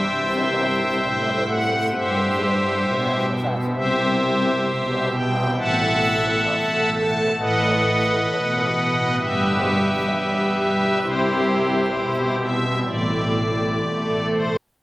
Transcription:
0.00 1.43 C5 medium
0.00 1.43 E5 medium
0.00 1.43 G5 loud
0.08 0.99 C2 medium
0.08 0.99 C3 medium
1.02 1.90 A2 medium
1.47 1.86 F#5 loud
1.92 2.81 G2 medium
1.92 3.26 G4 medium
1.92 3.26 C5 medium
1.92 3.26 E5 medium
2.84 3.73 B2 medium
3.75 4.64 C2 medium
3.75 4.64 C3 medium
3.75 5.08 G4 loud
3.75 5.08 C5 loud
3.75 5.08 E5 loud
4.67 5.55 B2 medium
5.12 5.51 G5 loud
5.58 6.46 A1 medium
5.58 6.46 A2 medium
5.58 6.90 E5 medium
5.58 6.90 F#5 medium
5.58 6.90 A5 loud
6.49 7.36 A3 medium
6.94 7.32 A5 loud
7.38 8.26 A1 medium
7.38 8.26 A2 loud
7.38 9.16 B4 loud
7.38 9.16 D#5 loud
7.38 9.16 F#5 loud
8.31 9.18 B2 medium
9.18 10.08 G1 medium
9.18 10.08 G2 medium
9.18 10.98 G4 loud
9.18 10.98 B4 loud
9.18 10.98 E5 loud
10.09 10.99 G3 medium
11.02 11.91 C2 loud
11.02 11.91 C3 medium
11.02 12.36 E4 loud
11.02 12.36 G4 loud
11.02 12.36 C5 loud
11.92 12.84 B2 medium
12.38 12.79 E5 loud
12.85 13.79 A1 medium
12.85 13.79 A2 medium
12.85 14.26 D5 loud
13.82 14.57 A3 medium
14.30 14.57 C5 loud

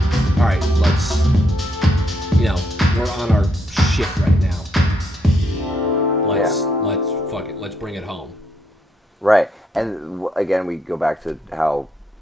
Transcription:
0.00 0.10 D2 loud
0.00 3.26 C4 medium
0.00 3.26 F4 medium
0.00 1.34 G4 loud
0.00 closed hi-hat medium
0.00 high conga medium
0.00 shekere soft
0.12 0.25 A1 loud
0.12 clap medium
0.12 open hi-hat loud
0.12 low conga medium
0.12 shekere medium
0.26 kick medium
0.26 closed hi-hat medium
0.26 shekere soft
0.37 kick loud
0.37 shekere soft
0.51 closed hi-hat soft
0.51 shekere soft
0.61 1.01 D2 loud
0.61 open hi-hat loud
0.61 shekere medium
0.75 closed hi-hat medium
0.75 high conga medium
0.75 shekere soft
0.85 kick loud
0.85 clap loud
0.85 shekere medium
1.00 1.09 D1 loud
1.00 closed hi-hat soft
1.00 shekere soft
1.10 1.26 D2 loud
1.10 open hi-hat loud
1.10 shekere medium
1.24 1.33 D1 loud
1.24 closed hi-hat medium
1.24 low conga medium
1.24 shekere soft
1.34 3.30 A4 medium
1.34 kick loud
1.34 shekere soft
1.49 closed hi-hat medium
1.49 shekere soft
1.59 open hi-hat loud
1.59 shekere loud
1.72 closed hi-hat medium
1.72 shekere soft
1.83 kick loud
1.83 clap loud
1.83 shekere medium
1.97 closed hi-hat medium
1.97 shekere soft
2.08 open hi-hat loud
2.08 shekere loud
2.22 closed hi-hat medium
2.22 shekere soft
2.32 kick loud
2.32 shekere soft
2.46 closed hi-hat soft
2.46 shekere soft
2.56 open hi-hat loud
2.56 shekere medium
2.71 closed hi-hat medium
2.71 shekere soft
2.80 kick loud
2.80 clap loud
2.80 shekere medium
2.95 closed hi-hat soft
3.05 open hi-hat loud
3.05 shekere medium
3.18 closed hi-hat medium
3.18 shekere soft
3.30 kick loud
3.44 closed hi-hat medium
3.54 open hi-hat loud
3.68 closed hi-hat medium
3.78 kick loud
3.78 clap loud
3.92 closed hi-hat medium
4.02 clap medium
4.02 open hi-hat loud
4.17 kick medium
4.17 closed hi-hat medium
4.27 kick loud
4.41 closed hi-hat soft
4.51 open hi-hat loud
4.65 closed hi-hat medium
4.75 kick loud
4.75 clap loud
4.90 closed hi-hat soft
5.00 open hi-hat loud
5.14 closed hi-hat medium
5.25 8.45 D3 medium
5.25 8.45 C4 medium
5.25 8.45 E4 medium
5.25 8.45 F4 medium
5.25 8.45 G4 medium
5.25 8.45 A4 medium
5.25 kick loud
5.25 crash medium

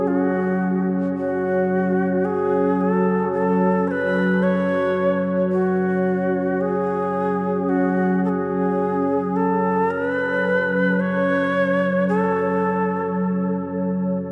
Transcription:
0.00 14.31 F#3 medium
0.00 14.31 C#4 medium
0.00 14.31 C#5 medium
0.07 0.88 F#4 medium
1.17 2.27 F#4 medium
2.25 2.82 G#4 medium
2.81 3.32 A4 medium
3.33 3.89 A4 medium
3.88 4.44 B4 loud
3.88 3.92 C#5 medium
4.43 5.24 C#5 medium
5.52 6.62 F#4 medium
6.61 7.70 G#4 medium
7.69 8.23 F#4 medium
8.24 8.30 A4 medium
8.29 9.37 G#4 medium
9.36 9.92 A4 medium
9.91 10.09 A#4 medium
10.09 11.02 B4 medium
11.00 12.07 C#5 loud
12.09 13.67 A4 medium

